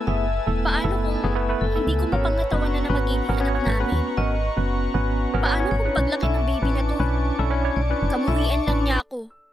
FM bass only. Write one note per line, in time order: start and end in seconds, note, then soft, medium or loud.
0.07 0.39 F#1 loud
0.47 0.78 E1 medium
0.84 1.16 F#1 loud
1.24 1.54 F#1 medium
1.61 1.79 F#1 medium
1.87 2.04 C#2 medium
2.12 2.44 G#1 loud
2.52 2.83 F#1 medium
2.89 3.21 G#1 loud
3.29 3.60 G#1 medium
3.66 3.84 G#1 loud
3.92 4.01 D#2 loud
4.17 4.49 G#1 loud
4.57 4.88 F#1 medium
4.94 5.26 G#1 loud
5.34 5.65 G#1 loud
5.71 5.89 G#1 medium
5.97 6.06 B1 loud
6.22 6.54 B1 loud
6.62 6.93 A1 medium
6.99 7.31 B1 loud
7.39 7.70 B1 loud
7.76 7.94 B1 loud
8.02 8.11 F#1 loud
8.28 8.59 B1 loud
8.67 8.98 A1 medium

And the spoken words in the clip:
Paano kung hindi ko mapangatawan na na magiging anak namin? Paano kung paglaki ng baby na to? Kamuhian lang niya ako